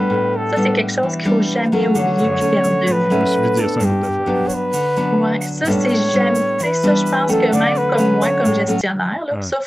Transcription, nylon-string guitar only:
0.00 0.52 G3 medium
0.00 0.52 B3 medium
0.00 0.52 D4 medium
0.10 1.00 A2 medium
0.56 1.22 G3 medium
0.56 1.22 B3 medium
0.56 1.22 D4 medium
1.03 1.93 E3 medium
1.25 1.68 G3 medium
1.25 1.68 B3 medium
1.25 1.68 D4 medium
1.72 2.38 F#3 medium
1.72 2.38 A3 medium
1.72 2.38 C#4 medium
1.95 2.85 D3 medium
2.40 3.07 F#3 soft
2.40 3.07 A3 soft
2.40 3.07 C#4 medium
2.87 3.78 A2 medium
3.10 3.53 F#3 medium
3.10 3.54 A3 medium
3.10 3.54 C#4 medium
3.57 4.23 B3 soft
3.57 4.23 D4 medium
3.80 4.71 G2 medium
4.26 4.73 F#3 soft
4.26 4.73 B3 medium
4.26 4.73 D4 medium
4.73 5.64 D3 medium
4.97 5.62 F#3 medium
4.97 5.63 B3 medium
4.97 5.63 D4 medium
5.66 6.57 A2 medium
5.66 6.09 G3 soft
5.66 6.09 B3 medium
5.66 6.10 D4 medium
6.13 6.59 G3 soft
6.13 6.59 B3 soft
6.13 6.60 D4 medium
6.60 7.50 E3 medium
6.83 7.25 G3 medium
6.83 7.26 B3 medium
6.83 7.26 D4 medium
7.28 7.94 F#3 medium
7.28 7.95 A3 medium
7.28 7.95 C#4 medium
7.52 8.43 D3 medium
7.98 8.64 F#3 medium
7.98 8.64 A3 soft
7.98 8.64 C#4 medium
8.45 8.81 A2 medium
8.68 8.81 F#3 medium
8.68 8.81 A3 medium
8.68 8.81 C#4 medium

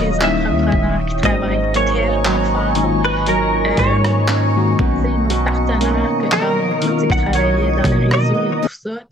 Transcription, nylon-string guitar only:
0.00 0.21 D#3 medium
0.00 0.32 F#3 medium
0.00 1.74 C#4 medium
0.00 0.33 F4 medium
0.21 1.78 D#3 medium
1.23 4.79 G#2 medium
1.74 2.25 F#3 medium
1.74 3.77 A#3 medium
1.74 4.28 C#4 medium
2.25 3.26 F#3 medium
3.27 5.80 F#3 medium
3.77 5.33 A#3 medium
4.28 5.33 C#4 medium
4.79 5.29 B2 medium
5.30 8.67 B2 medium
5.81 6.31 D#3 medium
5.81 7.84 A#3 medium
5.81 8.34 C#4 medium
6.31 7.33 D#3 medium
7.33 8.67 D#3 medium
7.84 8.67 A#3 medium
8.35 8.62 B3 medium
8.62 8.67 C#4 medium

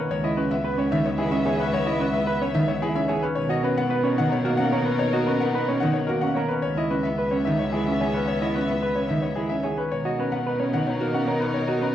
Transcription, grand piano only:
0.00 0.14 B4 medium
0.10 0.27 C#5 medium
0.23 0.41 D#5 medium
0.37 0.54 B4 medium
0.51 0.68 E5 medium
0.64 0.82 B4 medium
0.79 0.95 C#5 medium
0.92 1.09 E5 medium
1.06 1.23 C#5 medium
1.18 1.36 G#4 medium
1.31 1.49 E5 medium
1.46 1.63 C#5 medium
1.60 1.77 B4 medium
1.73 1.91 C#5 medium
1.86 2.04 D#5 medium
2.00 2.18 B4 medium
2.13 2.31 E5 medium
2.26 2.45 B4 medium
2.41 2.59 C#5 medium
2.55 2.72 E5 loud
2.68 2.86 C#5 medium
2.82 3.00 G#4 medium
2.95 3.13 E5 medium
3.08 3.26 C#5 medium
3.22 3.40 B4 medium
3.36 3.54 C#5 medium
3.50 3.68 D#5 medium
3.64 3.82 B4 medium
3.78 3.95 F#5 medium
3.90 4.08 B4 medium
4.05 4.22 C#5 medium
4.18 4.36 F#5 loud
4.32 4.50 C#5 medium
4.45 4.63 A#4 medium
4.58 4.76 F#5 medium
4.73 4.90 C#5 medium
4.85 5.04 B4 medium
4.99 5.17 C#5 medium
5.13 5.31 D#5 medium
5.26 5.44 B4 medium
5.40 5.58 F#5 medium
5.54 5.72 B4 medium
5.68 5.86 C#5 medium
5.80 5.99 F#5 medium
5.93 6.12 C#5 medium
6.07 6.26 A#4 medium
6.21 6.40 F#5 medium
6.35 6.54 C#5 medium
6.48 6.67 B4 medium
6.62 6.81 C#5 medium
6.78 6.95 D#5 medium
6.91 7.08 B4 medium
7.03 7.22 E5 medium
7.18 7.36 B4 medium
7.31 7.49 C#5 medium
7.45 7.63 E5 medium
7.59 7.77 C#5 medium
7.72 7.90 G#4 medium
7.86 8.04 E5 medium
8.01 8.18 C#5 medium
8.14 8.32 B4 medium
8.28 8.45 C#5 medium
8.41 8.59 D#5 medium
8.55 8.72 B4 medium
8.68 8.86 E5 medium
8.82 9.00 B4 medium
8.96 9.13 C#5 medium
9.09 9.27 E5 medium
9.22 9.40 C#5 medium
9.36 9.54 G#4 medium
9.49 9.67 E5 medium
9.63 9.81 C#5 medium
9.78 9.95 B4 medium
9.92 10.09 C#5 medium
10.05 10.23 D#5 medium
10.19 10.36 B4 medium
10.32 10.50 F#5 medium
10.46 10.63 B4 medium
10.59 10.77 C#5 medium
10.74 10.91 F#5 medium
10.87 11.04 C#5 medium
11.01 11.18 A#4 medium
11.14 11.32 F#5 medium
11.27 11.45 C#5 medium
11.40 11.58 B4 medium
11.54 11.72 C#5 medium
11.68 11.86 D#5 medium
11.82 11.95 B4 medium

